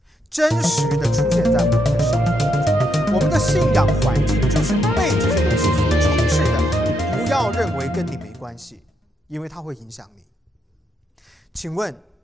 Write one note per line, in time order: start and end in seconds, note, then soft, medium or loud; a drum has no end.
0.50 2.64 A#1 medium
0.50 0.63 A#2 medium
0.50 2.67 G3 medium
0.50 1.06 A#4 medium
0.50 closed hi-hat medium
0.62 0.69 F3 medium
0.62 3.53 A#4 medium
0.62 closed hi-hat soft
0.62 low woodblock medium
0.68 3.53 F4 medium
0.77 0.86 D3 medium
0.77 closed hi-hat medium
0.84 3.53 C4 medium
0.91 1.00 D3 medium
0.91 closed hi-hat soft
1.04 1.18 A#2 loud
1.04 1.60 C5 loud
1.04 closed hi-hat medium
1.18 1.23 D3 medium
1.18 closed hi-hat soft
1.27 3.53 C5 medium
1.31 1.40 F3 medium
1.31 closed hi-hat medium
1.45 1.58 A#3 medium
1.45 closed hi-hat soft
1.59 1.67 F3 medium
1.59 2.01 D5 loud
1.59 closed hi-hat medium
1.72 1.77 A#2 loud
1.72 closed hi-hat soft
1.86 1.94 D3 medium
1.86 closed hi-hat medium
1.86 low woodblock soft
1.99 2.04 D3 medium
1.99 2.14 D#5 medium
1.99 closed hi-hat soft
2.13 2.26 A#2 medium
2.13 2.66 F5 loud
2.13 closed hi-hat medium
2.26 2.32 F3 medium
2.26 closed hi-hat soft
2.40 2.49 D3 medium
2.40 closed hi-hat medium
2.53 2.62 D3 medium
2.53 closed hi-hat soft
2.67 4.80 G#1 medium
2.67 2.80 G#2 medium
2.67 9.16 F3 medium
2.67 3.22 D#5 loud
2.67 closed hi-hat medium
2.77 2.86 C3 loud
2.77 9.16 A#3 medium
2.77 closed hi-hat soft
2.77 low woodblock medium
2.81 9.15 G#4 medium
2.94 3.03 D#3 medium
2.94 closed hi-hat medium
3.07 3.20 G#3 medium
3.07 9.15 D#4 medium
3.07 closed hi-hat soft
3.21 3.30 D#3 medium
3.21 4.29 C5 medium
3.21 closed hi-hat medium
3.34 3.40 G#2 loud
3.34 closed hi-hat soft
3.48 3.57 D3 medium
3.48 closed hi-hat medium
3.61 3.67 C3 medium
3.61 9.16 C5 medium
3.61 closed hi-hat soft
3.75 3.88 G#2 medium
3.75 closed hi-hat medium
3.88 3.94 D#3 medium
3.88 closed hi-hat soft
3.88 low woodblock medium
4.02 4.11 C3 medium
4.02 closed hi-hat medium
4.15 4.24 D3 medium
4.15 closed hi-hat soft
4.29 4.42 G#2 loud
4.29 closed hi-hat medium
4.42 4.48 C3 loud
4.42 closed hi-hat soft
4.56 4.65 D#3 medium
4.56 closed hi-hat medium
4.56 low woodblock medium
4.69 4.82 G#3 medium
4.69 closed hi-hat soft
4.83 6.97 D#2 medium
4.83 4.92 A#2 medium
4.83 5.32 A#4 medium
4.83 closed hi-hat medium
4.97 5.02 D#2 loud
4.97 closed hi-hat soft
4.97 low woodblock medium
5.10 5.19 G#2 medium
5.10 closed hi-hat medium
5.24 5.29 G2 medium
5.24 closed hi-hat soft
5.30 5.39 D5 medium
5.37 5.50 D#2 medium
5.37 5.90 C5 medium
5.37 closed hi-hat medium
5.51 5.56 A#2 medium
5.51 closed hi-hat soft
5.64 5.73 G2 medium
5.64 closed hi-hat medium
5.78 5.86 G#2 medium
5.78 closed hi-hat soft
5.91 6.04 D#2 loud
5.91 6.33 D5 loud
5.91 closed hi-hat medium
6.05 6.10 G2 loud
6.05 closed hi-hat soft
6.18 6.27 A#2 medium
6.18 closed hi-hat medium
6.18 low woodblock soft
6.31 6.45 D#3 medium
6.31 6.73 C5 loud
6.31 closed hi-hat soft
6.45 6.54 A#2 medium
6.45 closed hi-hat medium
6.58 6.64 D#2 loud
6.58 closed hi-hat soft
6.72 6.81 G#2 medium
6.72 7.00 D#5 loud
6.72 closed hi-hat medium
6.86 6.91 G2 medium
6.86 closed hi-hat soft
6.98 9.13 F2 medium
6.98 7.12 F2 medium
6.98 8.61 F5 loud
6.98 closed hi-hat medium
7.13 7.18 C3 medium
7.13 closed hi-hat soft
7.13 low woodblock medium
7.26 7.35 G#2 medium
7.26 closed hi-hat medium
7.40 7.49 A#2 medium
7.40 closed hi-hat soft
7.53 7.66 F2 loud
7.53 closed hi-hat medium
7.67 7.72 G#2 loud
7.67 closed hi-hat soft
7.80 7.89 C3 medium
7.80 closed hi-hat medium
7.94 8.07 F3 medium
7.94 closed hi-hat soft
8.07 8.16 C3 medium
8.07 closed hi-hat medium
8.21 8.26 F2 loud
8.21 closed hi-hat soft
8.21 low woodblock medium
8.34 8.43 C3 loud
8.34 closed hi-hat medium
8.48 8.53 F2 loud
8.48 closed hi-hat soft
8.61 8.70 F3 medium
8.61 closed hi-hat medium
8.75 8.80 F2 loud
8.75 closed hi-hat soft
8.88 8.94 A#2 loud
8.88 closed hi-hat medium
8.88 low woodblock medium
9.02 9.11 G#3 loud
9.02 closed hi-hat soft